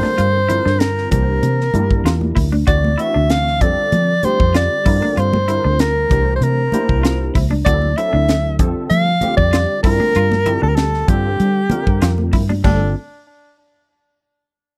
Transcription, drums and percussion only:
0.03 snare soft
0.03 high conga medium
0.18 closed hi-hat medium
0.49 closed hi-hat medium
0.49 low conga medium
0.67 snare soft
0.80 snare medium
0.80 closed hi-hat medium
0.98 snare soft
1.11 kick loud
1.11 closed hi-hat medium
1.11 low conga medium
1.43 closed hi-hat medium
1.43 high conga medium
1.61 snare soft
1.74 closed hi-hat medium
1.74 high conga medium
1.74 low conga medium
1.91 kick medium
2.06 snare loud
2.06 closed hi-hat medium
2.21 high conga medium
2.36 kick medium
2.36 open hi-hat medium
2.36 low conga medium
2.53 high conga medium
2.67 kick loud
2.67 closed hi-hat medium
2.84 high conga medium
2.99 closed hi-hat medium
3.30 snare loud
3.30 closed hi-hat medium
3.47 snare soft
3.61 kick loud
3.61 closed hi-hat medium
3.61 low conga medium
3.92 closed hi-hat medium
3.92 high conga medium
4.23 closed hi-hat medium
4.23 high conga medium
4.23 low conga medium
4.40 kick medium
4.54 snare loud
4.54 closed hi-hat medium
4.86 kick loud
4.86 open hi-hat medium
4.86 low conga medium
5.02 high conga medium
5.17 closed hi-hat medium
5.33 high conga medium
5.48 closed hi-hat medium
5.79 snare loud
5.79 closed hi-hat medium
6.10 kick medium
6.10 closed hi-hat medium
6.10 low conga medium
6.41 closed hi-hat medium
6.41 high conga medium
6.72 closed hi-hat medium
6.72 high conga medium
6.72 low conga medium
6.89 kick medium
7.05 snare loud
7.05 closed hi-hat medium
7.35 kick medium
7.35 open hi-hat medium
7.35 low conga medium
7.50 high conga medium
7.66 kick loud
7.66 closed hi-hat medium
7.82 high conga medium
7.98 closed hi-hat medium
8.29 snare medium
8.29 closed hi-hat medium
8.59 kick medium
8.59 closed hi-hat medium
8.59 low conga medium
8.90 closed hi-hat medium
8.90 high conga medium
9.21 closed hi-hat medium
9.21 high conga medium
9.21 low conga medium
9.38 kick medium
9.53 snare loud
9.53 closed hi-hat medium
9.84 kick loud
9.84 open hi-hat medium
9.84 low conga medium
10.00 high conga medium
10.15 closed hi-hat medium
10.32 snare soft
10.32 high conga medium
10.46 closed hi-hat medium
10.46 low conga medium
10.77 snare loud
10.77 closed hi-hat medium
10.94 snare soft
11.08 kick loud
11.08 closed hi-hat medium
11.08 low conga medium
11.40 closed hi-hat medium
11.70 closed hi-hat medium
11.70 high conga medium
11.70 low conga medium
11.87 kick medium
12.02 snare loud
12.02 closed hi-hat medium
12.18 high conga medium
12.33 kick medium
12.33 open hi-hat medium
12.33 low conga medium
12.50 high conga medium
12.64 kick loud
12.64 crash medium
12.64 high conga medium

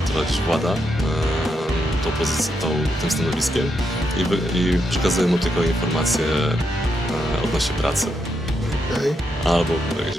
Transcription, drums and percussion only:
0.06 kick loud
0.06 crash loud
0.06 crash medium
0.29 kick loud
0.29 crash medium
0.53 snare loud
0.53 crash medium
0.66 snare soft
0.76 crash medium
0.99 kick medium
0.99 crash medium
1.22 kick loud
1.22 crash medium
1.45 snare loud
1.45 crash medium
1.69 kick loud
1.69 crash medium
1.92 kick loud
1.92 crash medium
2.15 crash medium
2.39 snare loud
2.39 crash medium
2.62 crash medium
2.85 kick loud
2.85 crash medium
3.09 crash medium
3.32 snare loud
3.32 crash medium
3.55 crash medium
3.79 kick loud
3.79 crash medium
4.02 kick loud
4.02 crash medium
4.25 snare loud
4.25 crash medium
4.38 snare soft
4.49 crash medium
4.72 kick loud
4.72 crash medium
4.95 kick loud
4.95 crash medium
5.19 snare loud
5.19 crash medium
5.43 kick loud
5.43 crash medium
5.66 kick loud
5.66 crash medium
5.90 crash medium
6.13 snare loud
6.13 crash medium
6.37 crash medium
6.61 kick loud
6.61 crash medium
6.84 kick loud
6.84 crash medium
7.08 snare loud
7.08 crash medium
7.31 kick medium
7.44 snare medium
7.54 kick medium
7.54 ride medium
7.78 kick medium
7.78 ride medium
8.01 snare loud
8.01 ride medium
8.25 ride medium
8.48 kick medium
8.48 ride medium
8.61 snare soft
8.72 kick loud
8.72 ride medium
8.95 snare loud
8.95 ride medium
9.19 kick loud
9.19 ride medium
9.43 kick medium
9.43 ride medium
9.67 ride medium
9.90 snare loud
9.90 ride medium

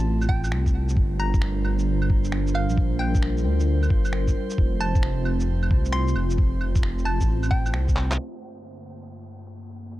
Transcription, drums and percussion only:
0.21 claves medium
0.21 shaker soft
0.29 kick loud
0.44 claves medium
0.44 shaker soft
0.52 finger snap loud
0.66 kick medium
0.66 shaker soft
0.89 shaker medium
0.97 kick loud
1.19 claves soft
1.34 kick loud
1.34 shaker medium
1.42 finger snap loud
1.65 claves medium
1.79 shaker soft
2.02 claves medium
2.10 kick loud
2.24 shaker soft
2.32 finger snap loud
2.47 shaker soft
2.54 claves medium
2.70 shaker medium
2.77 kick loud
3.00 claves medium
3.15 kick loud
3.15 shaker soft
3.23 finger snap loud
3.37 shaker soft
3.60 shaker medium
3.83 claves medium
3.83 shaker soft
3.90 kick loud
4.05 claves medium
4.05 shaker soft
4.13 finger snap loud
4.28 kick medium
4.28 shaker soft
4.50 shaker soft
4.58 kick loud
4.81 claves medium
4.95 kick loud
4.95 shaker soft
5.03 finger snap loud
5.25 claves medium
5.40 shaker medium
5.63 claves medium
5.71 kick medium
5.85 shaker soft
5.93 finger snap loud
6.08 shaker soft
6.16 claves medium
6.30 shaker medium
6.38 kick loud
6.61 claves medium
6.76 kick loud
6.76 shaker medium
6.83 finger snap loud
6.98 shaker soft
7.06 claves medium
7.21 kick medium
7.21 shaker medium
7.43 claves medium
7.43 shaker soft
7.51 kick loud
7.66 claves medium
7.66 shaker medium
7.74 finger snap loud
7.88 kick medium
7.88 shaker soft
7.96 clap medium
8.11 clap medium
8.11 shaker medium
8.19 crash medium
8.56 shaker soft
9.02 shaker medium
9.46 shaker soft
9.69 shaker soft
9.92 shaker medium

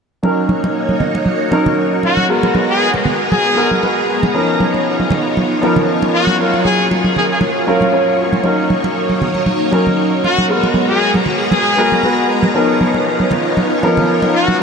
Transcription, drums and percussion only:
0.23 muted conga soft
0.49 high conga medium
0.64 muted conga medium
0.89 high conga medium
1.00 low conga medium
1.15 muted conga soft
1.26 high conga medium
1.52 muted conga medium
1.66 high conga medium
1.66 low conga medium
2.03 muted conga soft
2.17 high conga medium
2.43 muted conga medium
2.55 high conga medium
2.94 muted conga soft
2.94 high conga medium
3.05 low conga medium
3.32 muted conga medium
3.32 high conga medium
3.71 high conga medium
3.83 muted conga soft
4.23 muted conga medium
4.23 high conga medium
4.60 high conga medium
4.74 muted conga soft
5.00 high conga medium
5.10 muted conga medium
5.10 low conga medium
5.37 high conga medium
5.63 muted conga soft
5.76 high conga medium
5.76 low conga medium
6.02 muted conga medium
6.27 high conga medium
6.54 muted conga soft
6.65 high conga medium
6.91 muted conga medium
7.04 high conga medium
7.16 low conga medium
7.41 muted conga soft
7.41 high conga medium
7.81 muted conga medium
7.81 high conga medium
8.33 muted conga soft
8.33 high conga medium
8.44 muted conga soft
8.70 high conga medium
8.84 muted conga medium
9.10 high conga medium
9.22 low conga medium
9.35 muted conga soft
9.46 high conga medium
9.73 muted conga medium
9.87 high conga medium
9.87 low conga medium
10.24 muted conga soft
10.38 high conga medium
10.63 muted conga medium
10.74 high conga medium
11.14 muted conga soft
11.14 high conga medium
11.26 low conga medium
11.51 muted conga medium
11.51 high conga medium
11.92 high conga medium
12.03 muted conga soft
12.43 muted conga medium
12.43 high conga medium
12.81 high conga medium
12.94 muted conga soft
13.20 high conga medium
13.31 muted conga medium
13.31 low conga medium
13.57 high conga medium
13.83 muted conga soft
13.97 high conga medium
13.97 low conga medium
14.22 muted conga medium
14.48 high conga medium

